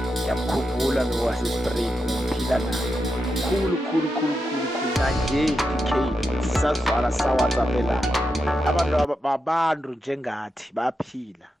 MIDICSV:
0, 0, Header, 1, 8, 480
1, 0, Start_track
1, 0, Key_signature, 2, "minor"
1, 0, Tempo, 638298
1, 1808, Time_signature, 4, 2, 24, 8
1, 6803, End_track
2, 0, Start_track
2, 0, Title_t, "Synth pluck"
2, 0, Program_c, 0, 84
2, 4929, Note_on_c, 0, 76, 97
2, 5390, Note_off_c, 0, 76, 0
2, 5412, Note_on_c, 0, 78, 89
2, 5530, Note_off_c, 0, 78, 0
2, 5556, Note_on_c, 0, 81, 96
2, 5615, Note_off_c, 0, 81, 0
2, 5650, Note_on_c, 0, 81, 84
2, 5745, Note_off_c, 0, 81, 0
2, 6042, Note_on_c, 0, 78, 84
2, 6098, Note_off_c, 0, 78, 0
2, 6133, Note_on_c, 0, 78, 81
2, 6226, Note_off_c, 0, 78, 0
2, 6515, Note_on_c, 0, 78, 87
2, 6803, Note_off_c, 0, 78, 0
2, 6803, End_track
3, 0, Start_track
3, 0, Title_t, "Clav"
3, 0, Program_c, 1, 7
3, 3728, Note_on_c, 1, 73, 103
3, 3729, Note_on_c, 1, 66, 90
3, 3729, Note_on_c, 1, 69, 87
3, 3730, Note_on_c, 1, 62, 93
3, 4172, Note_off_c, 1, 62, 0
3, 4172, Note_off_c, 1, 66, 0
3, 4172, Note_off_c, 1, 69, 0
3, 4172, Note_off_c, 1, 73, 0
3, 4207, Note_on_c, 1, 66, 79
3, 4207, Note_on_c, 1, 69, 80
3, 4208, Note_on_c, 1, 62, 86
3, 4208, Note_on_c, 1, 73, 90
3, 4426, Note_off_c, 1, 62, 0
3, 4426, Note_off_c, 1, 66, 0
3, 4426, Note_off_c, 1, 69, 0
3, 4426, Note_off_c, 1, 73, 0
3, 4447, Note_on_c, 1, 62, 98
3, 4448, Note_on_c, 1, 66, 88
3, 4448, Note_on_c, 1, 69, 88
3, 4449, Note_on_c, 1, 74, 107
3, 4542, Note_off_c, 1, 62, 0
3, 4543, Note_off_c, 1, 66, 0
3, 4543, Note_off_c, 1, 69, 0
3, 4543, Note_off_c, 1, 74, 0
3, 4929, Note_on_c, 1, 62, 93
3, 4929, Note_on_c, 1, 66, 87
3, 4929, Note_on_c, 1, 73, 101
3, 4930, Note_on_c, 1, 69, 88
3, 5079, Note_off_c, 1, 62, 0
3, 5079, Note_off_c, 1, 66, 0
3, 5080, Note_off_c, 1, 69, 0
3, 5080, Note_off_c, 1, 73, 0
3, 5411, Note_on_c, 1, 62, 100
3, 5412, Note_on_c, 1, 66, 86
3, 5412, Note_on_c, 1, 69, 87
3, 5412, Note_on_c, 1, 73, 107
3, 6108, Note_off_c, 1, 62, 0
3, 6108, Note_off_c, 1, 66, 0
3, 6108, Note_off_c, 1, 69, 0
3, 6108, Note_off_c, 1, 73, 0
3, 6128, Note_on_c, 1, 66, 73
3, 6129, Note_on_c, 1, 69, 78
3, 6129, Note_on_c, 1, 73, 94
3, 6130, Note_on_c, 1, 62, 82
3, 6279, Note_off_c, 1, 66, 0
3, 6279, Note_off_c, 1, 69, 0
3, 6279, Note_off_c, 1, 73, 0
3, 6280, Note_off_c, 1, 62, 0
3, 6369, Note_on_c, 1, 62, 88
3, 6370, Note_on_c, 1, 66, 78
3, 6370, Note_on_c, 1, 69, 78
3, 6370, Note_on_c, 1, 73, 96
3, 6463, Note_off_c, 1, 62, 0
3, 6464, Note_off_c, 1, 66, 0
3, 6464, Note_off_c, 1, 69, 0
3, 6464, Note_off_c, 1, 73, 0
3, 6803, End_track
4, 0, Start_track
4, 0, Title_t, "Analog synth pad"
4, 0, Program_c, 2, 89
4, 0, Note_on_c, 2, 59, 82
4, 0, Note_on_c, 2, 69, 71
4, 0, Note_on_c, 2, 71, 73
4, 0, Note_on_c, 2, 78, 90
4, 3696, Note_off_c, 2, 71, 0
4, 3698, Note_off_c, 2, 69, 0
4, 3699, Note_off_c, 2, 59, 0
4, 3723, Note_on_c, 2, 59, 83
4, 3724, Note_on_c, 2, 62, 93
4, 3726, Note_off_c, 2, 78, 0
4, 3727, Note_on_c, 2, 57, 92
4, 6803, Note_off_c, 2, 57, 0
4, 6803, Note_off_c, 2, 59, 0
4, 6803, Note_off_c, 2, 62, 0
4, 6803, End_track
5, 0, Start_track
5, 0, Title_t, "Wobble bass"
5, 0, Program_c, 3, 39
5, 0, Note_on_c, 3, 35, 81
5, 2767, Note_off_c, 3, 35, 0
5, 3728, Note_on_c, 3, 35, 100
5, 3853, Note_off_c, 3, 35, 0
5, 3876, Note_on_c, 3, 35, 98
5, 3953, Note_off_c, 3, 35, 0
5, 4205, Note_on_c, 3, 35, 93
5, 4572, Note_off_c, 3, 35, 0
5, 4596, Note_on_c, 3, 33, 92
5, 4673, Note_off_c, 3, 33, 0
5, 4685, Note_on_c, 3, 35, 101
5, 5392, Note_off_c, 3, 35, 0
5, 5408, Note_on_c, 3, 35, 99
5, 5534, Note_off_c, 3, 35, 0
5, 5559, Note_on_c, 3, 35, 97
5, 6014, Note_off_c, 3, 35, 0
5, 6037, Note_on_c, 3, 35, 103
5, 6253, Note_off_c, 3, 35, 0
5, 6278, Note_on_c, 3, 38, 92
5, 6803, Note_off_c, 3, 38, 0
5, 6803, End_track
6, 0, Start_track
6, 0, Title_t, "Impact"
6, 0, Program_c, 4, 103
6, 3728, Note_on_c, 4, 60, 78
6, 5648, Note_off_c, 4, 60, 0
6, 6803, End_track
7, 0, Start_track
7, 0, Title_t, "Riser"
7, 0, Program_c, 5, 103
7, 0, Note_on_c, 5, 60, 69
7, 3727, Note_off_c, 5, 60, 0
7, 6803, End_track
8, 0, Start_track
8, 0, Title_t, "Drums"
8, 30, Note_on_c, 9, 54, 23
8, 105, Note_off_c, 9, 54, 0
8, 120, Note_on_c, 9, 54, 87
8, 195, Note_off_c, 9, 54, 0
8, 277, Note_on_c, 9, 54, 34
8, 352, Note_off_c, 9, 54, 0
8, 366, Note_on_c, 9, 54, 47
8, 442, Note_off_c, 9, 54, 0
8, 513, Note_on_c, 9, 54, 22
8, 588, Note_off_c, 9, 54, 0
8, 600, Note_on_c, 9, 54, 81
8, 675, Note_off_c, 9, 54, 0
8, 751, Note_on_c, 9, 54, 32
8, 826, Note_off_c, 9, 54, 0
8, 843, Note_on_c, 9, 54, 51
8, 918, Note_off_c, 9, 54, 0
8, 994, Note_on_c, 9, 54, 23
8, 1069, Note_off_c, 9, 54, 0
8, 1091, Note_on_c, 9, 54, 80
8, 1166, Note_off_c, 9, 54, 0
8, 1233, Note_on_c, 9, 54, 35
8, 1308, Note_off_c, 9, 54, 0
8, 1324, Note_on_c, 9, 54, 46
8, 1399, Note_off_c, 9, 54, 0
8, 1477, Note_on_c, 9, 54, 21
8, 1553, Note_off_c, 9, 54, 0
8, 1566, Note_on_c, 9, 54, 75
8, 1641, Note_off_c, 9, 54, 0
8, 1711, Note_on_c, 9, 54, 33
8, 1786, Note_off_c, 9, 54, 0
8, 1800, Note_on_c, 9, 54, 47
8, 1875, Note_off_c, 9, 54, 0
8, 1952, Note_on_c, 9, 54, 24
8, 2027, Note_off_c, 9, 54, 0
8, 2049, Note_on_c, 9, 54, 78
8, 2124, Note_off_c, 9, 54, 0
8, 2201, Note_on_c, 9, 54, 35
8, 2276, Note_off_c, 9, 54, 0
8, 2290, Note_on_c, 9, 54, 53
8, 2365, Note_off_c, 9, 54, 0
8, 2435, Note_on_c, 9, 54, 22
8, 2510, Note_off_c, 9, 54, 0
8, 2527, Note_on_c, 9, 54, 74
8, 2602, Note_off_c, 9, 54, 0
8, 2677, Note_on_c, 9, 54, 35
8, 2753, Note_off_c, 9, 54, 0
8, 3728, Note_on_c, 9, 36, 118
8, 3729, Note_on_c, 9, 42, 67
8, 3729, Note_on_c, 9, 49, 104
8, 3803, Note_off_c, 9, 36, 0
8, 3804, Note_off_c, 9, 42, 0
8, 3804, Note_off_c, 9, 49, 0
8, 3968, Note_on_c, 9, 42, 70
8, 4043, Note_off_c, 9, 42, 0
8, 4118, Note_on_c, 9, 38, 42
8, 4118, Note_on_c, 9, 42, 54
8, 4193, Note_off_c, 9, 38, 0
8, 4193, Note_off_c, 9, 42, 0
8, 4207, Note_on_c, 9, 39, 122
8, 4207, Note_on_c, 9, 42, 73
8, 4282, Note_off_c, 9, 39, 0
8, 4282, Note_off_c, 9, 42, 0
8, 4355, Note_on_c, 9, 42, 53
8, 4431, Note_off_c, 9, 42, 0
8, 4686, Note_on_c, 9, 42, 66
8, 4762, Note_off_c, 9, 42, 0
8, 4836, Note_on_c, 9, 38, 41
8, 4911, Note_off_c, 9, 38, 0
8, 4927, Note_on_c, 9, 42, 37
8, 4928, Note_on_c, 9, 36, 101
8, 5002, Note_off_c, 9, 42, 0
8, 5003, Note_off_c, 9, 36, 0
8, 5077, Note_on_c, 9, 42, 54
8, 5153, Note_off_c, 9, 42, 0
8, 5167, Note_on_c, 9, 39, 112
8, 5242, Note_off_c, 9, 39, 0
8, 5407, Note_on_c, 9, 42, 63
8, 5482, Note_off_c, 9, 42, 0
8, 5557, Note_on_c, 9, 42, 58
8, 5632, Note_off_c, 9, 42, 0
8, 5648, Note_on_c, 9, 42, 69
8, 5724, Note_off_c, 9, 42, 0
8, 6040, Note_on_c, 9, 38, 41
8, 6040, Note_on_c, 9, 42, 53
8, 6115, Note_off_c, 9, 38, 0
8, 6115, Note_off_c, 9, 42, 0
8, 6129, Note_on_c, 9, 39, 127
8, 6129, Note_on_c, 9, 42, 70
8, 6204, Note_off_c, 9, 39, 0
8, 6204, Note_off_c, 9, 42, 0
8, 6279, Note_on_c, 9, 42, 53
8, 6355, Note_off_c, 9, 42, 0
8, 6609, Note_on_c, 9, 42, 72
8, 6685, Note_off_c, 9, 42, 0
8, 6758, Note_on_c, 9, 38, 40
8, 6803, Note_off_c, 9, 38, 0
8, 6803, End_track
0, 0, End_of_file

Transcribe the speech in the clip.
ngiyamkhumbula lo wasespread bengiphila naye. Khulu khulu khulu khulu khulu. Nanje TK sisazwala sawhatsapelana abantu babantu njengathi baphila.